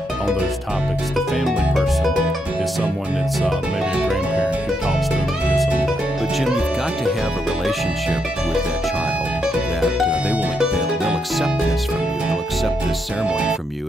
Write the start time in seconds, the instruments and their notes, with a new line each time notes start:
0.09 upright bass B1, steel-string acoustic guitar B2 F#3 A3 D#4 F#4, hollow-body jazz guitar D#5
0.28 hollow-body jazz guitar B4
0.39 steel-string acoustic guitar B2 F#3 A3 D#4 F#4
0.69 upright bass F#1, steel-string acoustic guitar B2 F#3 A3 D#4 F#4
0.98 steel-string acoustic guitar B2 F#3 A3 D#4 F#4
1.16 hollow-body jazz guitar B4
1.27 upright bass E2, steel-string acoustic guitar E3 B3 D4 G#4, hollow-body jazz guitar G#4
1.46 hollow-body jazz guitar F#4
1.56 upright bass C#2, steel-string acoustic guitar E3 B3 D4 G#4
1.76 hollow-body jazz guitar C#5
1.86 upright bass D2, steel-string acoustic guitar E3 B3 D4 G#4
2.04 hollow-body jazz guitar B4
2.16 upright bass E2, steel-string acoustic guitar E3 B3 D4 G#4, hollow-body jazz guitar B4
2.35 hollow-body jazz guitar C#5
2.45 upright bass F#2, steel-string acoustic guitar C#3 E3 A3 C#4 F#4
2.74 steel-string acoustic guitar C#3 E3 A3 C#4 F#4
3.04 upright bass C#2, steel-string acoustic guitar C#3 E3 A3 C#4 F#4
3.33 steel-string acoustic guitar C#3 E3 A3 C#4 F#4
3.52 hollow-body jazz guitar B4, fiddle B4
3.63 upright bass A1, steel-string acoustic guitar C#3 E3 A3 C#4 F#4, hollow-body jazz guitar A4, fiddle A4
3.81 hollow-body jazz guitar F#4, fiddle F#4
3.93 upright bass B1, steel-string acoustic guitar C#3 E3 A3 C#4 F#4
4.10 hollow-body jazz guitar C#5, fiddle C#5
4.22 upright bass A1, steel-string acoustic guitar C#3 E3 A3 C#4 F#4
4.52 upright bass G#1, steel-string acoustic guitar C#3 E3 A3 C#4 F#4
4.69 hollow-body jazz guitar B4, fiddle B4
4.80 upright bass F#1, steel-string acoustic guitar C#3 E3 A3 C#4 F#4, fiddle A4, hollow-body jazz guitar A4
5.09 steel-string acoustic guitar C#3 E3 A3 C#4 F#4, fiddle A4, hollow-body jazz guitar A4
5.28 fiddle E5, hollow-body jazz guitar E5
5.40 upright bass C#2, steel-string acoustic guitar C#3 E3 A3 C#4 F#4
5.70 steel-string acoustic guitar C#3 E3 A3 C#4 F#4
5.88 fiddle B4, hollow-body jazz guitar B4
5.99 upright bass F#1, steel-string acoustic guitar C#3 F#3 A3 D4 F#4, hollow-body jazz guitar A4, fiddle C#5
6.17 hollow-body jazz guitar F#4, fiddle A4
6.29 steel-string acoustic guitar C#3 F#3 A3 D4 F#4
6.46 hollow-body jazz guitar C#5, fiddle D5
6.59 upright bass D2, steel-string acoustic guitar C#3 F#3 A3 D4 F#4
6.87 steel-string acoustic guitar C#3 F#3 A3 D4 F#4
7.05 hollow-body jazz guitar B4, fiddle C#5
7.17 upright bass E1, steel-string acoustic guitar E3 B3 D4 G#4, hollow-body jazz guitar G#4, fiddle B4
7.47 steel-string acoustic guitar E3 B3 D4 G#4, hollow-body jazz guitar G#4, fiddle B4
7.65 hollow-body jazz guitar D5, fiddle E5
7.77 upright bass B1, steel-string acoustic guitar E3 B3 D4 G#4
8.06 steel-string acoustic guitar E3 B3 D4 G#4
8.24 hollow-body jazz guitar D5, fiddle E5
8.35 upright bass E1, steel-string acoustic guitar E3 B3 D4 G#4, hollow-body jazz guitar C#5, fiddle D5
8.54 hollow-body jazz guitar B4, fiddle D5
8.64 steel-string acoustic guitar E3 B3 D4 G#4
8.84 hollow-body jazz guitar E5, fiddle G#5
8.95 upright bass B1, steel-string acoustic guitar E3 B3 D4 G#4
9.24 steel-string acoustic guitar E3 B3 D4 G#4
9.43 hollow-body jazz guitar C#5, fiddle D5
9.53 upright bass B1, steel-string acoustic guitar B2 F#3 A3 D#4 F#4, fiddle B4, hollow-body jazz guitar B4
9.82 steel-string acoustic guitar B2 F#3 A3 D#4 F#4, hollow-body jazz guitar B4, fiddle B4
10.00 hollow-body jazz guitar F#5, fiddle F#5
10.12 upright bass F#1, steel-string acoustic guitar B2 F#3 A3 D#4 F#4
10.42 steel-string acoustic guitar B2 F#3 A3 D#4 F#4
10.60 hollow-body jazz guitar B4, fiddle D5
10.71 upright bass E2, steel-string acoustic guitar E3 B3 D4 G#4
10.89 hollow-body jazz guitar G#4, fiddle B4
11.00 steel-string acoustic guitar E3 B3 D4 G#4, hollow-body jazz guitar F#4, fiddle G#4
11.30 upright bass C#2, steel-string acoustic guitar E3 B3 D4 G#4, hollow-body jazz guitar E4, fiddle G#4
11.59 upright bass B1, steel-string acoustic guitar E3 B3 D4 G#4, hollow-body jazz guitar G#4, fiddle B4
11.89 upright bass A1, steel-string acoustic guitar C#3 E3 A3 C#4 F#4, hollow-body jazz guitar A4, fiddle A4
12.19 steel-string acoustic guitar C#3 E3 A3 C#4 F#4
12.49 upright bass E1, steel-string acoustic guitar C#3 E3 A3 C#4 F#4
12.80 steel-string acoustic guitar C#3 E3 A3 C#4 F#4
13.09 upright bass A1, steel-string acoustic guitar C#3 E3 A3 C#4 G#4
13.26 fiddle A4
13.38 steel-string acoustic guitar C#3 E3 A3 C#4 G#4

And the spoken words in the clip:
on those topics. The family person is someone that's uh, maybe a grandparent who yeah. talks to them and gives them that. But Jim, you've got to have a relationship with that child that uh, they will they'll, they'll accept this from you. They'll accept this ceremony from you.